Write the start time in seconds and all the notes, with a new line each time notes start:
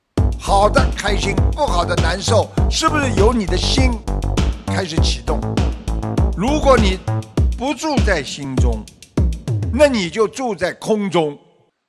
0.18 G1, kick, closed hi-hat
0.32 closed hi-hat
0.48 G1, closed hi-hat
0.62 G1, closed hi-hat
0.77 G1, kick, snare, closed hi-hat
0.92 closed hi-hat
1.08 G1, closed hi-hat
1.23 G1, closed hi-hat
1.37 G1, kick, closed hi-hat
1.53 closed hi-hat
1.68 G1, closed hi-hat
1.83 G1, closed hi-hat
1.97 G1, kick, snare, closed hi-hat
2.13 closed hi-hat
2.28 G2, closed hi-hat
2.43 closed hi-hat
2.58 G1, kick, closed hi-hat
2.72 closed hi-hat
2.88 G1, closed hi-hat
3.02 G1, closed hi-hat
3.17 G1, kick, snare, closed hi-hat
3.32 closed hi-hat
3.48 G1, closed hi-hat
3.63 G1, closed hi-hat
3.77 G1, kick, closed hi-hat
3.93 closed hi-hat
4.07 G1, closed hi-hat
4.22 G1, closed hi-hat
4.37 G1, kick, snare, closed hi-hat
4.53 closed hi-hat
4.68 G2, closed hi-hat
4.83 closed hi-hat
4.97 A1, kick, closed hi-hat
5.12 closed hi-hat
5.27 A1, closed hi-hat
5.42 A1, closed hi-hat
5.57 A1, kick, snare, closed hi-hat
5.72 closed hi-hat
5.88 A1, closed hi-hat
6.03 A1, closed hi-hat
6.18 A1, kick, closed hi-hat
6.33 closed hi-hat
6.48 A1, closed hi-hat
6.63 A1, closed hi-hat
6.77 A1, kick, snare, closed hi-hat
6.93 closed hi-hat
7.08 A2, closed hi-hat
7.22 closed hi-hat
7.37 kick, closed hi-hat
7.52 closed hi-hat
7.68 closed hi-hat
7.82 closed hi-hat
7.97 kick, snare, closed hi-hat
8.12 closed hi-hat
8.28 closed hi-hat
8.43 closed hi-hat
8.57 kick, closed hi-hat
8.73 closed hi-hat
8.88 closed hi-hat
9.02 closed hi-hat
9.17 kick, closed hi-hat, high tom
9.33 closed hi-hat
9.48 closed hi-hat, mid tom
9.63 closed hi-hat, floor tom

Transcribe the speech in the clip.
好的开心，不好的难受，是不是由你的心开始启动？如果你不住在心中，那你就住在空中。